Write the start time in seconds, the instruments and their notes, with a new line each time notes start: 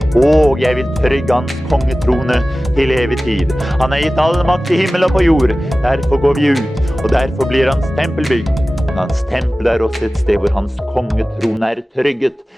Already playing: analog synth pad C#3 E3 E4, tine electric piano E3 C#4 C#5
0.00 808-style bass C#2, tine electric piano C#3, kick
0.12 grand piano B4, closed hi-hat
0.22 808-style bass C#2, tine electric piano E3, grand piano C#5, closed hi-hat
0.33 808-style bass C#2, kick
0.43 tine electric piano G#3, closed hi-hat
0.54 808-style bass G#2
0.64 808-style bass C#2, tine electric piano C#3, grand piano D#5, closed hi-hat
0.86 808-style bass D#2, tine electric piano E3
0.96 808-style bass E2, kick, closed hi-hat
1.07 tine electric piano G#3, grand piano C#5
1.28 tine electric piano C#4, closed hi-hat
1.49 tine electric piano C#5, clap, closed hi-hat
1.70 808-style bass C#2, tine electric piano C#3, grand piano E5, kick
1.81 808-style bass C#2, kick, closed hi-hat
1.91 tine electric piano E3, grand piano D#5, closed hi-hat
2.02 808-style bass E2, kick, closed hi-hat
2.12 tine electric piano G#3, grand piano C#5, cross-stick
2.23 808-style bass C#3
2.33 808-style bass C#2, tine electric piano C#3, grand piano C#5, kick, closed hi-hat
2.54 tine electric piano E3, grand piano B4
2.65 808-style bass C#2, kick, closed hi-hat
2.76 grand piano A4
2.86 808-style bass B1
2.97 808-style bass C#2, tine electric piano C#4, closed hi-hat
3.07 grand piano G#4
3.18 grand piano A4, tine electric piano C#5, clap, closed hi-hat
3.39 808-style bass C#2, tine electric piano C#3, kick
3.50 grand piano B4, closed hi-hat
3.60 808-style bass C#2, tine electric piano E3, grand piano C#5, closed hi-hat
3.71 808-style bass C#2, kick
3.81 tine electric piano G#3, closed hi-hat
3.92 808-style bass B1
4.03 808-style bass C#2, tine electric piano C#3, grand piano D#5, closed hi-hat
4.24 808-style bass C#3, tine electric piano E3
4.34 808-style bass G#2, kick, closed hi-hat
4.45 tine electric piano G#3, grand piano C#5
4.66 tine electric piano C#4, clap, closed hi-hat
4.87 808-style bass E3, tine electric piano C#5, clap, closed hi-hat
5.08 808-style bass C#3, tine electric piano C#3, grand piano B4, kick
5.19 808-style bass C#2, kick, closed hi-hat
5.29 tine electric piano E3
5.40 808-style bass C#2, kick, closed hi-hat
5.50 tine electric piano G#3, grand piano A4, cross-stick
5.61 808-style bass C#3
5.71 808-style bass C#2, tine electric piano C#3, analog synth pad C#3 E4, grand piano C#5, kick, closed hi-hat
5.93 tine electric piano E3, grand piano B4
6.03 808-style bass C#2, kick, closed hi-hat
6.14 grand piano A4
6.24 808-style bass B1
6.35 808-style bass G#2, tine electric piano C#4, closed hi-hat
6.46 grand piano G#4
6.56 grand piano A4, tine electric piano C#5, clap, closed hi-hat
6.77 808-style bass C#2, tine electric piano C#3, kick
6.88 grand piano B4, closed hi-hat
6.98 808-style bass C#2, tine electric piano E3, grand piano C#5, closed hi-hat
7.09 808-style bass C#2, kick
7.19 tine electric piano G#3, closed hi-hat
7.30 808-style bass G#2
7.41 808-style bass C#2, tine electric piano C#3, grand piano D#5, closed hi-hat
7.62 808-style bass D#2, tine electric piano E3
7.72 808-style bass E2, kick, closed hi-hat
7.83 tine electric piano G#3, grand piano C#5
8.04 tine electric piano C#4, closed hi-hat
8.25 tine electric piano C#5, clap, closed hi-hat
8.46 808-style bass C#2, tine electric piano C#3, grand piano E5, kick
8.57 808-style bass C#2, kick, closed hi-hat
8.67 tine electric piano E3, grand piano D#5, closed hi-hat
8.78 808-style bass E2, kick, closed hi-hat
8.88 tine electric piano G#3, grand piano C#5, cross-stick
8.99 808-style bass C#3
9.10 808-style bass C#2, grand piano C#5, kick
9.31 grand piano B4
9.41 808-style bass C#2, kick
9.52 grand piano A4
9.62 808-style bass B1
9.73 808-style bass C#2
9.83 grand piano G#4
9.94 grand piano A4, clap
10.15 808-style bass C#2, kick
10.26 grand piano B4
10.36 808-style bass C#2, grand piano C#5
10.47 808-style bass C#2, kick
10.68 808-style bass B1
10.79 808-style bass C#2, grand piano D#5
11.00 808-style bass C#3
11.10 808-style bass G#2, kick
11.21 grand piano C#5
11.42 clap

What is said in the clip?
og jeg vil trygge hans kongetrone til evig tid. Han har gitt all makt i himmel og på jord. Derfor går vi ut, og derfor blir hans tempel bygd. Men hans tempel er også et sted hvor hans kongetrone er trygget.